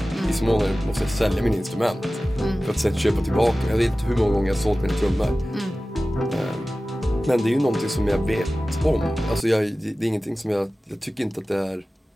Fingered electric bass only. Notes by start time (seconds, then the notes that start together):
0.25 G1
0.96 G1
1.32 A1
2.40 E1
2.76 D2
3.47 C2
3.83 A1
5.24 E1
5.97 E1
7.03 A1
8.12 E1
8.47 D2
9.18 A1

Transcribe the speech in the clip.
Mm. Vissa månader måste jag sälja mina instrument. Mm. För att sen köpa tillbaka dem. Jag vet inte hur många gånger jag har sålt mina trummor. Mm. Ehm, Men det är ju någonting som jag vet om. Alltså jag, det det är ingenting som jag, jag tycker inte att det är,